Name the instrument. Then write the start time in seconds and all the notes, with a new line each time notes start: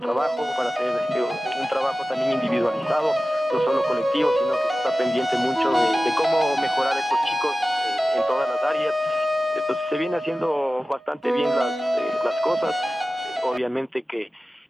violin
0.02 B3
0.21 E5
0.39 F#5
0.76 D#5
1.11 E5
1.30 G#5
1.46 F#5
1.64 G#5
1.81 F#5
2.14 E5
2.32 D#5
2.48 C#5
2.85 D#5
3.02 E5
3.17 D#5
3.50 B4
3.68 C#5
3.84 D#5
4.02 C#5
4.17 B4
4.35 C#5
4.53 D#5
4.70 F#5
4.86 E5
5.20 F#5
5.56 E4
5.74 F#5
5.93 G#5
6.24 E5
6.41 G#5
6.58 F#5
6.91 G#5
7.11 A#5
7.25 G#5
7.62 F#5
7.98 E5
8.17 C#5
8.33 D#5
11.24 B3
11.44 E5
11.60 F#5
11.81 E5
11.97 D#5
12.31 E5
12.66 F#5
12.83 G#5
13.00 F#5
13.36 E5
13.53 D#5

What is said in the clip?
trabajo, para hacer eh, un trabajo también individualizado, no solo colectivo, sino que se está pendiente mucho de, cómo mejorar a estos chicos eh, en todas las áreas. Entonces se viene haciendo bastante bien las, eh, las cosas, obviamente que